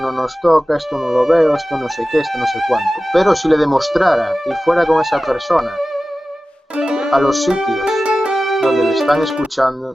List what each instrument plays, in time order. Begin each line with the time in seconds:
Already playing: erhu G5
0.79 erhu D5
1.55 erhu G5
1.90 erhu A5
2.09 erhu A5
2.27 erhu G5
2.64 erhu A5
3.01 erhu G5
3.78 erhu D5
4.51 erhu G5
4.86 erhu A5
5.23 erhu D5
6.70 pipa D4 E4, xiao D4
6.75 alto saxophone D4, erhu D5
6.82 erhu E5
6.88 pipa D4, alto saxophone D4, xiao D4, erhu D5
6.97 xiao B4
7.03 xiao D4
7.50 pipa G4, xiao G4, alto saxophone G4, erhu G5
7.87 pipa A4, xiao A4, erhu A5
8.05 xiao A4, pipa A4, erhu A5
8.18 xiao A4
8.26 pipa G4, alto saxophone G4, xiao G4, erhu G5
8.63 xiao E4, pipa E4, erhu E5
9.00 xiao D4, alto saxophone D4, pipa D4, erhu D5
9.08 pipa D4
9.15 pipa D4
9.23 pipa D4
9.30 pipa D4
9.37 pipa D4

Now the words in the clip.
no nos toca, esto no lo veo, esto no sé qué, esto no sé cuánto. Pero si le demostrara y fuera con esa persona a los sitios donde le están escuchando,